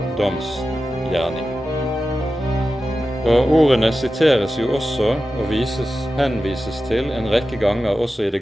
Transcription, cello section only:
Already playing: C3
0.18 C3
0.55 C3
0.91 C3
1.27 C3
1.64 C3
2.01 C3
2.40 C3
2.80 C3
3.22 C3
3.68 C3
4.16 C3

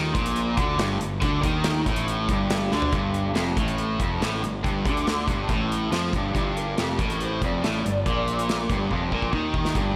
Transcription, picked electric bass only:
Already playing: D#2
0.15 A#1
0.58 D2
0.77 G1
1.00 G1
1.22 D2
1.44 D#2
1.86 A1
2.29 G1
2.73 D2
2.93 G1
3.36 F1
3.56 A1
4.00 F1
4.21 A1
4.43 G1
4.64 G1
4.85 D2
5.28 G1
5.49 A1
5.91 F2
6.13 G1
6.34 G1
6.78 F1
6.99 A1
7.42 F1
7.63 A1
7.84 G1
8.06 A#1
8.70 G1
8.90 F1
9.12 A#1
9.33 D#2
9.76 G1

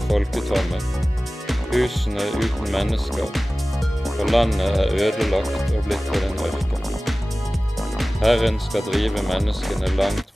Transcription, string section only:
Already playing: B3 D#4 F#4 A#4 C#5 F#5
0.00 D#5
2.89 C#4
3.06 G#4
3.35 F5
6.99 B5

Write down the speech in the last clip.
folketomme, husene uten mennesker, og landet er ødelagt og blitt til en ørken. Herren skal drive menneskene langt